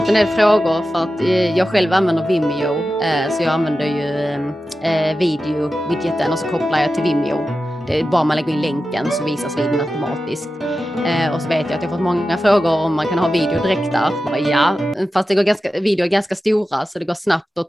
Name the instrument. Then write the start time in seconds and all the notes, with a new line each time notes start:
steel-string acoustic guitar
Already playing: A2 E3 E4
0.05 C#4
0.15 E2
0.48 G3
0.68 E3
1.00 C#4
1.18 A2 C#4
1.52 C#4
1.72 A3
2.04 E4
2.24 E2
2.42 B4
2.58 C#4 A4
2.76 A3
3.10 C#4 G4
3.28 E2 E4
3.45 B3
3.61 G#3
3.81 G#3
4.14 E4
4.34 E2
4.67 D4
4.87 G#3
5.39 E2 D4
5.71 E4 B4
5.90 G#3 F#4
6.07 E4
6.24 D4 B4
6.43 E2 F#4
6.60 E4
6.75 D4 E4
6.97 G#3
7.28 D4
7.47 B2 B3
7.80 B3
8.00 B3
8.33 B3
8.51 F#3
8.84 A4
9.05 B3 D5
9.21 B4
9.38 B3 G4
9.56 B2 D4
9.73 A4
9.87 B3 G4
10.06 D#3 B3
10.42 B3
10.60 F#2 D4
10.78 B3
10.93 A3 B3
11.12 C#3
11.45 D#3
11.65 E2 G#3
11.98 G#3
12.17 G#3
12.49 G#3
12.69 E2
13.03 B3 B4
13.21 G#3 E4
13.39 D4
13.55 B3 B4
13.74 B2 D4
13.91 D4
14.07 D#3 B4
14.26 D#3 D4
14.45 D4
14.58 D#3 B4
14.78 B2 D4